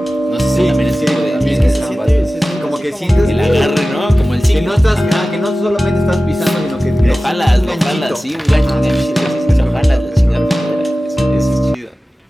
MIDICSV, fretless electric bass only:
0, 0, Header, 1, 2, 480
1, 0, Start_track
1, 0, Key_signature, -3, "minor"
1, 0, Tempo, 674157
1, 281, Time_signature, 4, 2, 24, 8
1, 8362, End_track
2, 0, Start_track
2, 0, Title_t, "Fretless electric bass"
2, 0, Program_c, 0, 35
2, 281, Note_on_c, 0, 36, 107
2, 653, Note_off_c, 0, 36, 0
2, 1002, Note_on_c, 0, 36, 91
2, 1188, Note_off_c, 0, 36, 0
2, 2201, Note_on_c, 0, 29, 110
2, 2573, Note_off_c, 0, 29, 0
2, 2918, Note_on_c, 0, 31, 101
2, 3105, Note_off_c, 0, 31, 0
2, 3400, Note_on_c, 0, 31, 94
2, 3586, Note_off_c, 0, 31, 0
2, 4122, Note_on_c, 0, 29, 98
2, 4493, Note_off_c, 0, 29, 0
2, 4843, Note_on_c, 0, 29, 92
2, 5028, Note_off_c, 0, 29, 0
2, 6041, Note_on_c, 0, 36, 107
2, 6413, Note_off_c, 0, 36, 0
2, 6758, Note_on_c, 0, 34, 96
2, 6945, Note_off_c, 0, 34, 0
2, 7240, Note_on_c, 0, 34, 93
2, 7426, Note_off_c, 0, 34, 0
2, 7962, Note_on_c, 0, 36, 110
2, 8333, Note_off_c, 0, 36, 0
2, 8362, End_track
0, 0, End_of_file